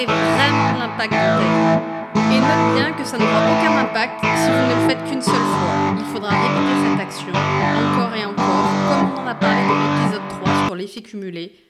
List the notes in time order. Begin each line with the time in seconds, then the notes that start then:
0.08 A2 E3 A3
0.34 A2 E3 A3
1.11 A2 E3 A3
1.38 A2 E3 A3
2.15 A2 E3 A3
2.42 A2 E3 A3
3.20 A2 E3 A3
3.45 A2 E3 A3
4.23 A2 E3 A3
4.49 A2 E3 A3
5.27 G2 D3 G3
5.53 G2 D3 G3
6.30 G2 D3 G3
6.57 G2 D3 G3
7.34 G2 D3 G3
7.60 G2 D3 G3
8.38 G2 D3 G3
8.65 G2 D3 G3
9.42 G2 D3 G3
9.68 G2 D3 G3
10.46 G2 D3 G3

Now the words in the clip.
ait vraiment de l'impact dans ta vie. Et note bien que ça n'aura aucun impact si vous ne le faites qu'une seule fois. Il faudra répéter cette action encore et encore, comme on en a parlé dans l'épisode 3 sur l'effet cumulé,